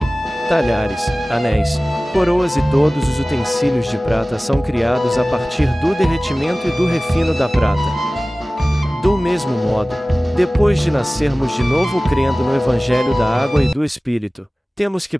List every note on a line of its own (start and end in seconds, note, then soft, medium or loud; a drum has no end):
0.00 0.37 E2 medium
0.00 0.62 A5 loud
0.00 kick medium
0.23 0.40 G#3 medium
0.23 0.39 B3 medium
0.23 0.39 E4 soft
0.23 0.39 G#4 medium
0.23 snare soft
0.35 snare soft
0.41 0.84 G#3 medium
0.41 0.57 B3 medium
0.41 0.58 E4 medium
0.41 0.58 G#4 medium
0.41 snare soft
0.52 snare soft
0.61 0.89 B1 medium
0.61 0.86 G#5 medium
0.61 snare soft
0.85 1.30 G#3 medium
0.85 1.02 B3 medium
0.85 1.02 E4 medium
0.85 1.02 G#4 medium
0.85 1.33 G#5 medium
0.85 snare soft
1.07 1.34 E2 medium
1.07 kick medium
1.07 snare soft
1.19 snare soft
1.31 1.57 G#3 soft
1.31 1.47 B3 medium
1.31 1.47 E4 medium
1.31 1.48 G#4 medium
1.31 1.54 F5 loud
1.31 snare soft
1.52 1.88 D2 medium
1.52 2.15 E5 loud
1.52 kick medium
1.73 1.89 A3 medium
1.73 1.89 D4 soft
1.73 1.89 F4 medium
1.73 1.90 A4 medium
1.73 snare soft
1.84 snare soft
1.92 2.08 A3 medium
1.92 2.08 D4 medium
1.92 2.08 F4 medium
1.92 2.08 A4 medium
1.92 snare soft
2.03 snare soft
2.13 2.40 A1 medium
2.13 2.36 D5 medium
2.13 snare soft
2.37 2.53 A3 medium
2.37 2.53 D4 medium
2.37 2.53 F4 medium
2.37 2.54 A4 medium
2.37 2.45 C5 medium
2.37 snare soft
2.43 2.53 B4 medium
2.52 2.84 C5 medium
2.57 2.84 D2 loud
2.57 kick medium
2.57 snare soft
2.72 snare soft
2.82 2.98 A3 medium
2.82 2.98 D4 medium
2.82 2.99 F4 medium
2.82 2.99 A4 medium
2.82 3.88 B4 loud
2.82 snare soft
3.02 3.39 E2 medium
3.02 kick medium
3.24 3.41 G#3 medium
3.24 3.39 B3 soft
3.24 3.40 E4 medium
3.24 3.40 G#4 medium
3.24 snare soft
3.35 snare soft
3.42 3.85 G#3 medium
3.42 3.58 B3 medium
3.42 3.59 E4 medium
3.42 3.59 G#4 medium
3.42 snare soft
3.54 snare soft
3.62 3.90 B1 medium
3.62 snare soft
3.86 4.30 G#3 medium
3.86 4.03 B3 medium
3.86 4.03 E4 medium
3.86 4.03 G#4 medium
3.86 snare soft
4.07 4.34 E2 medium
4.07 kick medium
4.07 snare soft
4.21 snare soft
4.32 4.58 G#3 medium
4.32 4.48 B3 medium
4.32 4.48 E4 medium
4.32 4.49 G#4 medium
4.32 snare soft
4.53 4.89 E2 medium
4.53 kick medium
4.74 4.93 G#3 medium
4.74 4.90 B3 medium
4.74 4.90 E4 medium
4.74 4.90 G#4 medium
4.74 snare soft
4.94 5.37 G#3 medium
4.94 5.09 B3 medium
4.94 5.10 E4 medium
4.94 5.10 G#4 medium
4.94 5.14 B5 medium
4.94 snare soft
5.04 snare soft
5.13 5.40 B1 medium
5.13 5.56 A5 medium
5.13 snare soft
5.27 snare soft
5.38 5.82 G#3 medium
5.38 5.54 B3 medium
5.38 5.54 E4 medium
5.38 5.55 G#4 medium
5.38 snare soft
5.49 snare soft
5.57 5.86 E2 medium
5.57 6.04 G#5 medium
5.57 kick medium
5.57 snare soft
5.83 6.08 G#3 medium
5.83 5.99 B3 medium
5.83 5.99 E4 medium
5.83 6.00 G#4 medium
5.83 snare soft
6.02 6.40 E2 medium
6.02 6.24 B5 loud
6.02 kick medium
6.25 6.44 G#3 medium
6.25 6.41 B3 medium
6.25 6.42 E4 medium
6.25 6.42 G#4 medium
6.25 6.37 C6 medium
6.25 snare soft
6.36 6.45 E6 medium
6.36 snare soft
6.44 6.88 G#3 medium
6.44 6.60 B3 medium
6.44 6.61 E4 medium
6.44 6.61 G#4 medium
6.44 7.10 D6 loud
6.44 snare soft
6.55 snare soft
6.64 6.92 B1 medium
6.64 snare soft
6.89 7.32 G#3 medium
6.89 7.05 B3 medium
6.89 7.05 E4 medium
6.89 7.05 G#4 medium
6.89 snare soft
7.09 7.37 E2 medium
7.09 7.57 E6 loud
7.09 kick medium
7.09 snare soft
7.22 snare soft
7.33 7.59 G#3 medium
7.33 7.49 B3 soft
7.33 7.50 E4 medium
7.33 7.50 G#4 medium
7.33 snare soft
7.54 7.91 D2 medium
7.54 7.76 C6 loud
7.54 kick medium
7.76 7.91 A3 medium
7.76 7.91 D4 soft
7.76 7.92 F4 medium
7.76 7.92 A4 medium
7.76 7.94 B5 loud
7.76 snare soft
7.85 snare soft
7.95 8.10 A3 medium
7.95 8.11 D4 medium
7.95 8.11 F4 medium
7.95 8.11 A4 medium
7.95 8.13 C6 medium
7.95 snare soft
8.04 snare soft
8.14 8.42 A1 medium
8.14 8.38 F5 medium
8.14 snare soft
8.40 8.55 A3 medium
8.40 8.55 D4 medium
8.40 8.56 F4 medium
8.40 8.56 A4 medium
8.40 snare soft
8.58 8.87 D2 medium
8.58 8.84 D6 loud
8.58 kick medium
8.58 snare soft
8.72 snare soft
8.83 9.00 A3 medium
8.83 9.00 D4 medium
8.83 9.00 F4 medium
8.83 9.01 A4 medium
8.83 9.05 C6 medium
8.83 snare soft
9.04 9.42 E2 medium
9.04 9.46 B5 medium
9.04 kick medium
9.26 9.44 G#3 medium
9.26 9.42 B3 soft
9.26 9.42 E4 medium
9.26 9.43 G#4 medium
9.26 snare soft
9.37 snare soft
9.45 9.88 G#3 medium
9.45 9.61 B3 medium
9.45 9.61 E4 medium
9.45 9.62 G#4 medium
9.45 snare soft
9.56 snare soft
9.65 9.92 B1 medium
9.65 snare soft
9.89 10.33 G#3 medium
9.89 10.06 B3 medium
9.89 10.06 E4 medium
9.89 10.06 G#4 loud
9.89 snare soft
10.09 10.36 E2 loud
10.09 kick medium
10.09 snare soft
10.23 snare soft
10.34 10.60 G#3 medium
10.34 10.50 B3 medium
10.34 10.51 E4 medium
10.34 10.51 G#4 medium
10.34 snare soft
10.54 10.91 D2 loud
10.54 kick medium
10.77 10.92 A3 medium
10.77 10.93 D4 medium
10.77 10.93 F4 medium
10.77 10.93 A4 medium
10.77 snare soft
10.88 snare soft
10.96 11.11 A3 medium
10.96 11.12 D4 medium
10.96 11.12 F4 medium
10.96 11.12 A4 medium
10.96 snare soft
11.06 snare soft
11.15 11.42 A1 medium
11.15 snare soft
11.29 snare soft
11.39 11.56 A3 medium
11.39 11.56 D4 medium
11.39 11.56 F4 medium
11.39 11.57 A4 medium
11.39 snare soft
11.51 snare soft
11.60 11.88 B1 medium
11.60 11.86 D6 loud
11.60 kick medium
11.60 snare soft
11.73 snare soft
11.83 12.00 A3 medium
11.83 12.01 D4 medium
11.83 12.01 F4 medium
11.83 12.01 A4 medium
11.83 11.96 C6 medium
11.83 snare soft
11.96 12.05 C6 medium
11.96 snare soft
12.04 12.42 E2 medium
12.04 12.46 B5 medium
12.04 kick medium
12.26 12.43 G#3 medium
12.26 12.42 B3 medium
12.26 12.43 E4 medium
12.26 12.43 G#4 medium
12.26 snare soft
12.38 snare soft
12.44 12.88 G#3 medium
12.44 12.61 B3 medium
12.44 12.61 E4 medium
12.44 12.62 G#4 medium
12.44 snare soft
12.58 snare soft
12.66 12.93 B1 medium
12.66 snare soft
12.89 13.33 G#3 medium
12.89 13.06 B3 medium
12.89 13.06 E4 medium
12.89 13.06 G#4 medium
12.89 13.09 C6 loud
12.89 snare soft
13.10 13.37 A1 medium
13.10 13.37 B5 medium
13.10 kick medium
13.10 snare soft
13.25 snare soft
13.34 13.61 G#3 medium
13.34 13.51 B3 soft
13.34 13.52 E4 medium
13.34 13.52 G#4 medium
13.34 13.58 D6 loud
13.34 snare soft
13.55 13.73 D2 loud
13.55 13.73 E6 loud
13.55 kick medium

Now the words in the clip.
Talhares, anéis, Coroas e todos os utensílios de prata são criados a partir do derretimento e do refino da prata. Do mesmo modo, depois de nascermos de novo crendo no Evangelho da Água e do Espírito, temos que